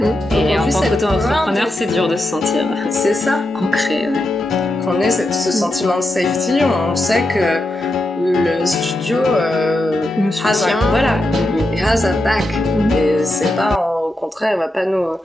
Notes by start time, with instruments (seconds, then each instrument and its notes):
0.04 tine electric piano C#2, nylon-string guitar F#3 C#4 F#4 G#4, shaker
0.21 shaker
0.30 tine electric piano D2, nylon-string guitar D3 E3 A3 E4 F#4, kick, shaker
0.45 nylon-string guitar A3 E4 F#4
0.56 tine electric piano D2, nylon-string guitar E3 A3 E4 F#4, shaker
0.72 nylon-string guitar A3 E4 F#4
0.83 nylon-string guitar D3 E3 A3 E4 F#4, snare, shaker
0.99 nylon-string guitar A3 E4 F#4
1.08 tine electric piano D2, nylon-string guitar E3 A3 E4 F#4, kick, shaker
1.25 nylon-string guitar A3 E4 F#4
1.51 nylon-string guitar A3 E4 F#4
1.77 nylon-string guitar A3 E4 F#4
1.88 nylon-string guitar D3 E3 A3 E4 F#4
2.13 nylon-string guitar E3 A3 E4 F#4
2.41 nylon-string guitar A3 C#4 E4 G#4
2.83 nylon-string guitar C#4 E4 G#4
2.94 nylon-string guitar A3 C#4 E4 G#4
3.10 nylon-string guitar C#4 E4 G#4
3.21 nylon-string guitar A3 C#4 E4 G#4
3.62 nylon-string guitar C#4 E4 G#4
3.72 nylon-string guitar A3 C#4 E4 G#4
4.14 nylon-string guitar A3 C#4 E4 G#4
4.24 nylon-string guitar A3 C#4 E4 G#4
4.39 nylon-string guitar C#4 E4 G#4
4.50 nylon-string guitar B2 F#3 C#4 D4 F#4
4.92 nylon-string guitar C#4 D4 F#4
5.02 nylon-string guitar B2 F#3 C#4 D4 F#4
5.18 nylon-string guitar C#4 D4 F#4
5.28 nylon-string guitar F#3 C#4 D4 F#4
5.44 nylon-string guitar C#4 D4 F#4
5.71 nylon-string guitar C#4 D4 F#4
5.81 nylon-string guitar F#3 C#4 D4 F#4
6.24 nylon-string guitar B2 F#3 C#4 D4 F#4
6.33 nylon-string guitar F#3 C#4 D4 F#4
6.48 nylon-string guitar C#4 D4 F#4
6.59 nylon-string guitar F#2 C#3 F#3 C#4 F#4 G#4
7.03 nylon-string guitar F#3 C#4 F#4 G#4
7.13 nylon-string guitar F#2 C#3 F#3 C#4 F#4 G#4
7.40 nylon-string guitar F#3 C#4 F#4 G#4
7.81 nylon-string guitar F#3 C#4 F#4 G#4
7.92 nylon-string guitar F#3 C#4 F#4 G#4
8.34 nylon-string guitar F#2 C#3 F#3 C#4 F#4 G#4
8.44 nylon-string guitar F#3 C#4 F#4 G#4
8.60 nylon-string guitar F#3 C#4 F#4 G#4
8.71 nylon-string guitar D3 E3 A3 E4 F#4
9.13 nylon-string guitar A3 E4 F#4
9.24 nylon-string guitar D3 E3 A3 E4 F#4
9.40 nylon-string guitar A3 E4 F#4
9.51 nylon-string guitar E3 A3 E4 F#4
9.92 nylon-string guitar A3 E4 F#4
10.02 nylon-string guitar E3 A3 E4 F#4
10.45 nylon-string guitar D3 E3 A3 E4 F#4
10.55 nylon-string guitar E3 A3 E4 F#4
10.70 nylon-string guitar A3 E4 F#4
10.80 tine electric piano A1, nylon-string guitar A3 C#4 E4 G#4, kick, shaker
11.07 tine electric piano A1, shaker
11.22 nylon-string guitar C#4 E4 G#4
11.32 nylon-string guitar A3 C#4 E4 G#4, snare, shaker
11.48 nylon-string guitar C#4 E4 G#4
11.57 tine electric piano A1, nylon-string guitar A3 C#4 E4 G#4, kick, shaker
11.76 shaker
11.86 tine electric piano E2, kick, shaker
12.00 nylon-string guitar C#4 E4 G#4
12.11 tine electric piano C#2, nylon-string guitar A3 C#4 E4 G#4, shaker
12.38 tine electric piano A1, snare, shaker
12.53 nylon-string guitar A3 C#4 E4 G#4
12.64 tine electric piano A1, nylon-string guitar A3 C#4 E4 G#4, shaker
12.79 nylon-string guitar C#4 E4 G#4
12.89 nylon-string guitar B2 F#3 C#4 D4 F#4, kick, shaker
13.18 shaker
13.31 nylon-string guitar C#4 D4 F#4
13.42 nylon-string guitar B2 F#3 C#4 D4 F#4, snare, shaker
13.57 nylon-string guitar C#4 D4 F#4
13.69 nylon-string guitar F#3 C#4 D4 F#4, kick, shaker